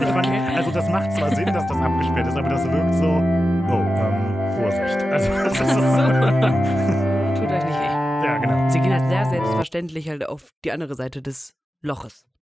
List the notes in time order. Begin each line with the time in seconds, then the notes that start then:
Already playing: C3
0.00 F5
0.24 G5
0.48 F5 G5
0.72 G2 E5
1.21 F5
1.46 G5
1.70 E2 C4 E4 G4 A5 B5
2.18 G5
2.42 F5
2.66 F2 E5
3.62 G2 B3 F4 G4 G5
3.87 E5
4.11 F5
4.34 E5
4.58 G3 D5
4.82 C5
5.06 D5
5.55 C3 C4 E4 G4 E5
5.79 D5
6.04 C5
6.28 E5
6.51 G2 F5
6.75 E5
6.99 D5
7.23 E5
7.46 D3 F5
7.71 G5
7.95 A5
8.42 C3 F5
8.90 G5
9.13 B5
9.18 A5
9.37 A2 A3 F4 D5 B5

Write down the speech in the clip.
Ich fand, Okay. also das macht zwar Sinn, dass das abgesperrt ist, aber das wirkt so, oh, ähm, Vorsicht. Also So. äh, tut euch nicht weh. ja, genau. Sie gehen halt sehr selbstverständlich halt auf die andere Seite des Loches.